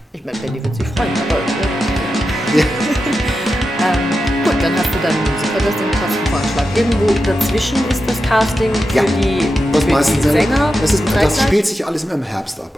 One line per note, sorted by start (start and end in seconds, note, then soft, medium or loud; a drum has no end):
0.33 snare medium
0.48 high tom medium
0.64 mid tom medium
0.80 floor tom medium
0.97 1.13 F#2 medium
0.97 1.13 C#3 medium
0.97 1.13 F#3 loud
0.97 kick loud
0.97 open hi-hat medium
1.13 1.28 F#2 medium
1.13 1.29 C#3 medium
1.13 1.30 F#3 medium
1.13 snare loud
1.29 1.46 F#2 medium
1.29 1.46 C#3 medium
1.29 1.46 F#3 medium
1.29 kick medium
1.29 open hi-hat medium
1.46 1.62 F#2 medium
1.46 1.63 C#3 medium
1.46 1.64 F#3 medium
1.46 snare loud
1.63 1.79 F#2 medium
1.63 1.79 C#3 medium
1.63 1.79 F#3 medium
1.63 kick medium
1.63 open hi-hat medium
1.80 1.94 F#2 medium
1.80 1.95 C#3 medium
1.80 1.96 F#3 medium
1.80 snare loud
1.88 kick medium
1.95 2.13 F#2 medium
1.95 2.12 C#3 medium
1.95 2.12 F#3 medium
1.95 kick medium
1.95 open hi-hat medium
2.13 2.29 F#2 medium
2.13 2.29 C#3 medium
2.13 2.28 F#3 medium
2.13 snare loud
2.21 kick medium
2.29 2.46 B2 medium
2.29 2.46 F#3 medium
2.29 2.45 B3 medium
2.29 kick medium
2.29 open hi-hat medium
2.46 2.61 B2 medium
2.46 2.62 F#3 medium
2.46 2.63 B3 medium
2.46 snare loud
2.62 2.79 B2 medium
2.62 2.79 F#3 medium
2.62 2.78 B3 medium
2.62 kick medium
2.62 open hi-hat medium
2.79 2.94 B2 medium
2.79 2.95 F#3 medium
2.79 2.96 B3 medium
2.79 snare loud
2.95 3.11 B2 medium
2.95 3.11 F#3 loud
2.95 3.10 B3 medium
2.95 kick medium
2.95 open hi-hat soft
3.12 3.27 B2 medium
3.12 3.27 F#3 medium
3.12 3.29 B3 medium
3.12 snare loud
3.20 kick medium
3.28 3.46 B2 medium
3.28 3.45 F#3 medium
3.28 3.43 B3 medium
3.28 kick medium
3.28 open hi-hat soft
3.45 3.61 B2 medium
3.45 3.61 F#3 medium
3.45 3.60 B3 medium
3.45 snare loud
3.53 kick medium
3.62 3.78 C#3 medium
3.62 3.78 G#3 medium
3.62 3.77 C#4 medium
3.62 kick medium
3.62 open hi-hat medium
3.78 3.94 C#3 medium
3.78 3.95 G#3 medium
3.78 3.95 C#4 medium
3.78 snare loud
3.93 4.12 C#3 medium
3.93 4.11 G#3 medium
3.93 4.10 C#4 medium
3.93 kick medium
3.93 open hi-hat soft
4.11 4.26 C#3 medium
4.11 4.27 G#3 medium
4.11 4.28 C#4 medium
4.11 snare loud
4.27 4.44 C#3 medium
4.27 4.44 G#3 loud
4.27 4.43 C#4 loud
4.27 kick loud
4.27 open hi-hat medium
4.45 4.60 C#3 medium
4.45 4.60 G#3 medium
4.45 4.61 C#4 medium
4.45 snare loud
4.52 kick medium
4.60 4.76 C#3 medium
4.60 4.77 G#3 medium
4.60 4.77 C#4 medium
4.60 kick medium
4.60 open hi-hat medium
4.77 4.94 G#2 medium
4.77 4.93 D#3 loud
4.77 4.92 G#3 loud
4.77 snare loud
4.85 kick medium
4.92 5.08 G#2 medium
4.92 5.09 D#3 medium
4.92 5.10 G#3 medium
4.92 kick loud
4.92 open hi-hat medium
5.09 5.26 G#2 medium
5.09 5.26 D#3 medium
5.09 5.25 G#3 medium
5.09 snare loud
5.25 5.41 G#2 medium
5.25 5.42 D#3 medium
5.25 5.43 G#3 medium
5.25 kick loud
5.25 open hi-hat medium
5.42 5.60 G#2 medium
5.42 5.60 D#3 medium
5.42 5.59 G#3 medium
5.42 snare loud
5.60 5.76 G#2 medium
5.60 5.76 D#3 medium
5.60 5.77 G#3 medium
5.60 kick medium
5.60 snare medium
5.77 5.93 G#2 medium
5.77 5.92 D#3 medium
5.77 5.91 G#3 medium
5.92 6.08 G#2 medium
5.92 6.09 D#3 medium
5.92 6.10 G#3 medium
5.92 kick loud
5.92 snare medium
6.09 6.25 G#2 medium
6.09 6.25 D#3 medium
6.09 6.26 G#3 medium
6.09 snare medium
6.25 6.38 F#1 medium
6.25 6.43 F#2 medium
6.25 6.41 C#3 medium
6.25 6.42 F#3 loud
6.25 kick loud
6.25 crash loud
6.42 6.55 A#1 medium
6.42 6.57 F#2 medium
6.42 6.58 C#3 medium
6.42 6.59 F#3 medium
6.42 snare loud
6.58 6.71 F#1 medium
6.58 6.75 F#2 medium
6.58 6.74 C#3 medium
6.58 6.74 F#3 medium
6.58 kick loud
6.58 open hi-hat medium
6.74 6.88 F#1 medium
6.74 6.90 F#2 medium
6.74 6.91 C#3 medium
6.74 6.91 F#3 medium
6.74 snare loud
6.91 7.08 F#2 medium
6.91 7.05 F#2 medium
6.91 7.07 C#3 medium
6.91 7.07 F#3 medium
6.91 kick loud
6.91 open hi-hat medium
7.08 7.21 F#1 medium
7.08 7.23 F#2 medium
7.08 7.24 C#3 medium
7.08 7.25 F#3 medium
7.08 snare loud
7.16 kick medium
7.24 7.37 F#1 medium
7.24 7.42 F#2 medium
7.24 7.41 C#3 medium
7.24 7.40 F#3 medium
7.24 kick medium
7.24 open hi-hat medium
7.41 7.54 F#1 medium
7.41 7.58 F#2 medium
7.41 7.57 C#3 medium
7.41 7.57 F#3 medium
7.41 snare loud
7.49 kick medium
7.57 7.71 B1 medium
7.57 7.74 B2 medium
7.57 7.75 F#3 medium
7.57 7.73 B3 medium
7.57 kick medium
7.57 open hi-hat medium
7.75 7.88 D#2 medium
7.75 7.90 B2 medium
7.75 7.91 F#3 medium
7.75 7.91 B3 medium
7.75 snare loud
7.90 8.04 B1 medium
7.90 8.07 B2 medium
7.90 8.06 F#3 medium
7.90 8.06 B3 medium
7.90 kick loud
7.90 open hi-hat soft
8.07 8.20 B1 medium
8.07 8.22 B2 medium
8.07 8.23 F#3 medium
8.07 8.24 B3 medium
8.07 snare loud
8.23 8.40 B2 medium
8.23 8.37 B2 medium
8.23 8.39 F#3 medium
8.23 8.39 B3 medium
8.23 kick medium
8.23 open hi-hat soft
8.39 8.52 B1 medium
8.39 8.56 B2 medium
8.39 8.57 F#3 medium
8.39 8.57 B3 medium
8.39 snare loud
8.49 kick medium
8.57 8.70 B1 medium
8.57 8.75 B2 medium
8.57 8.74 F#3 medium
8.57 8.73 B3 medium
8.57 kick medium
8.57 open hi-hat soft
8.72 8.85 B1 medium
8.72 8.90 F#3 medium
8.72 8.90 B3 medium
8.72 snare loud
8.76 8.89 B2 medium
8.82 kick medium
8.90 9.03 C#2 medium
8.90 9.06 C#3 medium
8.90 9.06 G#3 loud
8.90 9.05 C#4 loud
8.90 kick medium
8.90 open hi-hat medium
9.06 9.19 F2 medium
9.06 9.21 C#3 medium
9.06 9.23 G#3 medium
9.06 9.23 C#4 medium
9.06 snare loud
9.22 9.36 C#2 medium
9.22 9.40 C#3 medium
9.22 9.40 G#3 medium
9.22 9.38 C#4 medium
9.22 kick loud
9.22 open hi-hat medium
9.38 9.52 C#2 medium
9.38 9.54 C#3 medium
9.38 9.56 G#3 medium
9.38 9.56 C#4 loud
9.38 snare loud
9.56 9.73 C#3 medium
9.56 9.69 C#3 medium
9.56 9.72 G#3 medium
9.56 9.72 C#4 medium
9.56 kick loud
9.56 open hi-hat medium
9.72 9.85 C#2 medium
9.72 9.88 C#3 medium
9.72 9.89 G#3 medium
9.72 9.90 C#4 loud
9.72 snare loud
9.81 kick medium
9.89 10.02 C#2 medium
9.89 10.05 C#3 medium
9.89 10.05 G#3 medium
9.89 10.06 C#4 medium
9.89 kick medium
9.89 open hi-hat medium
10.05 10.19 G#1 medium
10.05 10.23 G#2 medium
10.05 10.22 D#3 medium
10.05 10.21 G#3 loud
10.05 snare loud
10.15 kick medium
10.23 10.35 G#1 medium
10.23 10.37 G#2 medium
10.23 10.38 D#3 medium
10.23 10.38 G#3 loud
10.23 kick medium
10.23 open hi-hat medium
10.38 10.52 B1 medium
10.38 10.55 G#2 medium
10.38 10.55 D#3 medium
10.38 10.54 G#3 medium
10.38 snare loud
10.55 10.69 G#1 medium
10.55 10.70 G#2 medium
10.55 10.71 D#3 medium
10.55 10.72 G#3 medium
10.55 kick loud
10.55 open hi-hat medium
10.71 10.86 G#1 medium
10.71 10.90 G#2 loud
10.71 10.89 D#3 medium
10.71 10.88 G#3 loud
10.71 snare medium
10.89 11.02 G#2 medium
10.89 11.05 G#2 medium
10.89 11.05 D#3 medium
10.89 11.06 G#3 medium
10.89 kick loud
10.89 open hi-hat medium
11.06 11.19 G#1 medium
11.06 11.22 G#2 medium
11.06 11.22 D#3 medium
11.06 11.21 G#3 loud
11.06 snare loud
11.15 kick medium
11.22 11.36 G#1 medium
11.22 11.37 G#2 medium
11.22 11.38 D#3 medium
11.22 11.39 G#3 medium
11.22 kick medium
11.22 open hi-hat medium
11.38 11.51 G#1 medium
11.38 11.52 G#2 medium
11.38 11.52 D#3 medium
11.38 11.52 G#3 medium
11.38 snare loud
11.48 kick medium